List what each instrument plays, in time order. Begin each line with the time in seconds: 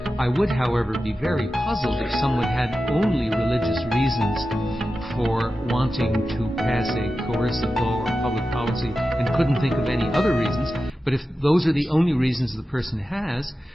Already playing: fm electric piano B2 B3 F#4 A4 D#5, grand piano D#5
0.06 fm bass B1, clean electric guitar G#3
0.21 muted clean electric guitar stroke
0.35 fm bass B1, muted clean electric guitar stroke
0.50 clean electric guitar A3
0.65 fm bass B1, clean electric guitar B3
0.95 fm bass B1, clean electric guitar A3
1.24 fm bass F#2, fm electric piano B3 F#4 A4 D#5, muted clean electric guitar stroke
1.39 clean electric guitar C#4
1.54 fm bass B1, grand piano G#5
1.84 fm bass A1, fm electric piano B3 F#4 A4 D#5, clean electric guitar B3
2.13 fm bass B1, fm electric piano B2 B3 E4 G#4 E5, analog synth pad E3 B3 E4, clean electric guitar B3, grand piano G#5
2.43 fm bass B1, clean electric guitar F#3, grand piano F#5
2.58 muted clean electric guitar stroke
2.72 fm bass B1, grand piano E5, muted clean electric guitar stroke
2.88 clean electric guitar G#3
3.03 fm bass B1, clean electric guitar B3
3.32 fm bass B1, clean electric guitar G#3, grand piano E5
3.62 fm bass E2, fm electric piano B3 E4 G#4 D#5, muted clean electric guitar stroke
3.77 clean electric guitar C#4
3.91 fm bass B1, clean electric guitar B3, grand piano G#5
4.07 muted clean electric guitar stroke
4.21 fm bass G#1, fm electric piano B3 E4 G#4 F#5, grand piano A5
4.36 clean electric guitar C#4
4.51 fm bass A1, fm electric piano A2 G#3 A3 E4 C#5, analog synth pad E3 C#4, clean electric guitar C#4
4.81 fm bass A1, clean electric guitar G#3
4.96 muted clean electric guitar stroke
5.11 fm bass A1, muted clean electric guitar stroke
5.25 clean electric guitar A3
5.40 fm bass A1, clean electric guitar B3
5.70 fm bass A1, clean electric guitar A3
5.99 fm bass E2, fm electric piano A3 E4 G#4 C#5, muted clean electric guitar stroke
6.15 clean electric guitar C#4
6.30 fm bass A1
6.58 fm bass A1, fm electric piano A3 E4 G#4 E5, clean electric guitar B3, grand piano F#5
6.88 fm bass B1, fm electric piano B2 B3 D#4 F#4 A4 D#5, analog polysynth D#3 B3 F#4, analog synth pad A3 B3 F#4, clean electric guitar B3
7.19 clean electric guitar G#3
7.33 fm bass B1, fm electric piano B3 D#4 F#4 A4 D#5, muted clean electric guitar stroke
7.48 fm bass B1, muted clean electric guitar stroke
7.63 clean electric guitar A3, fm electric piano B3 D#4 F#4 A4 D#5
7.76 fm bass B1, clean electric guitar B3, grand piano A5
8.06 fm bass B1, clean electric guitar A3, grand piano F#5
8.37 fm bass B1, muted clean electric guitar stroke
8.52 clean electric guitar C#4
8.67 fm bass B1, clean electric guitar A3
8.82 muted clean electric guitar stroke
8.96 fm bass B1, grand piano E5
9.12 clean electric guitar B3
9.26 fm bass B1, fm electric piano B2 E3 B3 G#4 E5, analog synth pad B2 G#3, analog polysynth D#3 E3 G#4, clean electric guitar B3
9.56 clean electric guitar F#3
9.71 fm bass B1, fm electric piano B3 D#4 E4 G#4 D#5, muted clean electric guitar stroke
9.86 fm bass B1, muted clean electric guitar stroke
10.00 fm electric piano E3 B3 D#4 G#4 F#5, clean electric guitar G#3
10.14 fm bass B1, clean electric guitar B3, grand piano D#5
10.45 fm bass B1, clean electric guitar G#3
10.75 fm bass B1, muted clean electric guitar stroke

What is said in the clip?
I would, however, be very puzzled if someone had only religious reasons for wanting to pass a coercive law or public policy and couldn't think of any other reasons. But if those are the only reasons the person has,